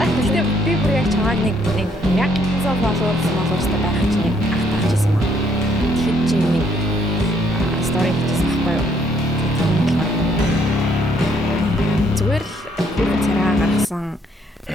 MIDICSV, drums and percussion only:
0, 0, Header, 1, 2, 480
1, 0, Start_track
1, 0, Key_signature, 4, "minor"
1, 0, Tempo, 795756
1, 507, Time_signature, 4, 2, 24, 8
1, 8354, End_track
2, 0, Start_track
2, 0, Title_t, "Drums"
2, 26, Note_on_c, 9, 51, 88
2, 39, Note_on_c, 9, 38, 111
2, 87, Note_off_c, 9, 51, 0
2, 99, Note_off_c, 9, 38, 0
2, 148, Note_on_c, 9, 36, 107
2, 208, Note_off_c, 9, 36, 0
2, 267, Note_on_c, 9, 51, 67
2, 327, Note_off_c, 9, 51, 0
2, 508, Note_on_c, 9, 51, 97
2, 509, Note_on_c, 9, 36, 108
2, 569, Note_off_c, 9, 36, 0
2, 569, Note_off_c, 9, 51, 0
2, 629, Note_on_c, 9, 36, 102
2, 690, Note_off_c, 9, 36, 0
2, 750, Note_on_c, 9, 36, 104
2, 751, Note_on_c, 9, 51, 69
2, 810, Note_off_c, 9, 36, 0
2, 812, Note_off_c, 9, 51, 0
2, 991, Note_on_c, 9, 51, 97
2, 1003, Note_on_c, 9, 38, 117
2, 1051, Note_off_c, 9, 51, 0
2, 1063, Note_off_c, 9, 38, 0
2, 1230, Note_on_c, 9, 36, 100
2, 1234, Note_on_c, 9, 51, 71
2, 1290, Note_off_c, 9, 36, 0
2, 1294, Note_off_c, 9, 51, 0
2, 1471, Note_on_c, 9, 51, 90
2, 1531, Note_off_c, 9, 51, 0
2, 1709, Note_on_c, 9, 36, 99
2, 1712, Note_on_c, 9, 51, 68
2, 1769, Note_off_c, 9, 36, 0
2, 1772, Note_off_c, 9, 51, 0
2, 1945, Note_on_c, 9, 51, 103
2, 1957, Note_on_c, 9, 38, 109
2, 2006, Note_off_c, 9, 51, 0
2, 2018, Note_off_c, 9, 38, 0
2, 2188, Note_on_c, 9, 36, 99
2, 2191, Note_on_c, 9, 51, 71
2, 2249, Note_off_c, 9, 36, 0
2, 2252, Note_off_c, 9, 51, 0
2, 2325, Note_on_c, 9, 38, 33
2, 2385, Note_off_c, 9, 38, 0
2, 2430, Note_on_c, 9, 36, 113
2, 2436, Note_on_c, 9, 51, 101
2, 2490, Note_off_c, 9, 36, 0
2, 2496, Note_off_c, 9, 51, 0
2, 2672, Note_on_c, 9, 51, 73
2, 2732, Note_off_c, 9, 51, 0
2, 2905, Note_on_c, 9, 51, 96
2, 2917, Note_on_c, 9, 38, 110
2, 2966, Note_off_c, 9, 51, 0
2, 2978, Note_off_c, 9, 38, 0
2, 3147, Note_on_c, 9, 36, 100
2, 3149, Note_on_c, 9, 51, 68
2, 3207, Note_off_c, 9, 36, 0
2, 3210, Note_off_c, 9, 51, 0
2, 3386, Note_on_c, 9, 51, 81
2, 3446, Note_off_c, 9, 51, 0
2, 3506, Note_on_c, 9, 36, 103
2, 3567, Note_off_c, 9, 36, 0
2, 3624, Note_on_c, 9, 51, 63
2, 3684, Note_off_c, 9, 51, 0
2, 3864, Note_on_c, 9, 51, 85
2, 3876, Note_on_c, 9, 38, 106
2, 3925, Note_off_c, 9, 51, 0
2, 3937, Note_off_c, 9, 38, 0
2, 3987, Note_on_c, 9, 36, 106
2, 4047, Note_off_c, 9, 36, 0
2, 4107, Note_on_c, 9, 51, 70
2, 4168, Note_off_c, 9, 51, 0
2, 4342, Note_on_c, 9, 51, 89
2, 4345, Note_on_c, 9, 36, 112
2, 4402, Note_off_c, 9, 51, 0
2, 4405, Note_off_c, 9, 36, 0
2, 4583, Note_on_c, 9, 51, 67
2, 4585, Note_on_c, 9, 36, 105
2, 4643, Note_off_c, 9, 51, 0
2, 4645, Note_off_c, 9, 36, 0
2, 4821, Note_on_c, 9, 51, 97
2, 4833, Note_on_c, 9, 38, 118
2, 4882, Note_off_c, 9, 51, 0
2, 4894, Note_off_c, 9, 38, 0
2, 5065, Note_on_c, 9, 36, 99
2, 5066, Note_on_c, 9, 51, 69
2, 5125, Note_off_c, 9, 36, 0
2, 5126, Note_off_c, 9, 51, 0
2, 5299, Note_on_c, 9, 51, 88
2, 5304, Note_on_c, 9, 36, 99
2, 5359, Note_off_c, 9, 51, 0
2, 5365, Note_off_c, 9, 36, 0
2, 5540, Note_on_c, 9, 51, 72
2, 5600, Note_off_c, 9, 51, 0
2, 5780, Note_on_c, 9, 51, 96
2, 5792, Note_on_c, 9, 38, 107
2, 5840, Note_off_c, 9, 51, 0
2, 5852, Note_off_c, 9, 38, 0
2, 6034, Note_on_c, 9, 38, 61
2, 6095, Note_off_c, 9, 38, 0
2, 6146, Note_on_c, 9, 43, 87
2, 6207, Note_off_c, 9, 43, 0
2, 6265, Note_on_c, 9, 49, 127
2, 6265, Note_on_c, 9, 57, 83
2, 6266, Note_on_c, 9, 36, 113
2, 6326, Note_off_c, 9, 36, 0
2, 6326, Note_off_c, 9, 49, 0
2, 6326, Note_off_c, 9, 57, 0
2, 6512, Note_on_c, 9, 57, 64
2, 6572, Note_off_c, 9, 57, 0
2, 6749, Note_on_c, 9, 57, 88
2, 6761, Note_on_c, 9, 38, 114
2, 6809, Note_off_c, 9, 57, 0
2, 6821, Note_off_c, 9, 38, 0
2, 6987, Note_on_c, 9, 57, 64
2, 7048, Note_off_c, 9, 57, 0
2, 7106, Note_on_c, 9, 36, 105
2, 7167, Note_off_c, 9, 36, 0
2, 7223, Note_on_c, 9, 57, 84
2, 7226, Note_on_c, 9, 36, 92
2, 7283, Note_off_c, 9, 57, 0
2, 7286, Note_off_c, 9, 36, 0
2, 7463, Note_on_c, 9, 57, 56
2, 7523, Note_off_c, 9, 57, 0
2, 7702, Note_on_c, 9, 57, 76
2, 7714, Note_on_c, 9, 38, 115
2, 7762, Note_off_c, 9, 57, 0
2, 7775, Note_off_c, 9, 38, 0
2, 7826, Note_on_c, 9, 36, 109
2, 7886, Note_off_c, 9, 36, 0
2, 7947, Note_on_c, 9, 57, 61
2, 8008, Note_off_c, 9, 57, 0
2, 8188, Note_on_c, 9, 36, 113
2, 8189, Note_on_c, 9, 57, 91
2, 8248, Note_off_c, 9, 36, 0
2, 8250, Note_off_c, 9, 57, 0
2, 8354, End_track
0, 0, End_of_file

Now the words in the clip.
Гэтэ би бүр яг чамааг нэг нэг 1000 хэдэн зуун followers молуурстай байх чинь яг анх дагж исэн маа. Тэгэхэд чи нэг story хийжсэн аахгүй юу? Тэгээ тэр нь болохоор юм энэ зүгээр л хөөрхөн цараа гаргасан